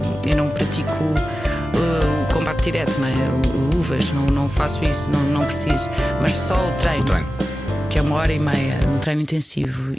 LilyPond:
<<
  \new Staff \with { instrumentName = "Upright piano" } { \time 4/4 \key c \major \tempo 4 = 106 r8 <d' d''>4 <e' e''>8 <f' f''>8 <d' d''>4 <c' c''>8 | <c' c''>4 <c' c''>2~ <c' c''>8 r8 | r8 <d' d''>4 <e' e''>8 <f' f''>8 <d' d''>4 <c' c''>8 | <c' c''>4 <c' c''>2~ <c' c''>8 r8 | }
  \new Staff \with { instrumentName = "Upright piano" } { \time 4/4 \key c \major <g b d'>4 <g b d'>8 r2 r8 | r4. <a c' e'>2~ <a c' e'>8 | <g a f'>8 r2 <g a f'>8 r4 | r4. <e a d'>2 <g b d'>8 | }
  \new Staff \with { instrumentName = "Picked electric bass" } { \clef bass \time 4/4 \key c \major g,,4 g,,4. d,8 b,,8 g,,8 | a,,4. e,4 e,4 g,,8 | f,,4 f,,4. c,8 f,,8 b,,8 | c,4. g,,4 g,,4 g,,8 | }
  \new DrumStaff \with { instrumentName = "Drums" } \drummode { \time 4/4 hh8 <hh bd>8 <hh sn>8 hh8 <hh bd>8 <hh bd>8 <hh sn>8 <hho bd>8 | <hh bd>8 <hh bd>8 <hh sn>8 hh8 <hh bd>8 <hh bd sn>8 <hh sn>8 <hho bd>8 | <hh bd>8 <hh bd>8 <hh sn>8 hh8 <hh bd>8 <hh bd sn>8 <hh sn>8 <hho bd>8 | <hh bd>8 <hh bd>8 <hh sn>8 hh8 <hh bd>8 <hh bd>8 <hh sn>8 <hho bd>8 | }
>>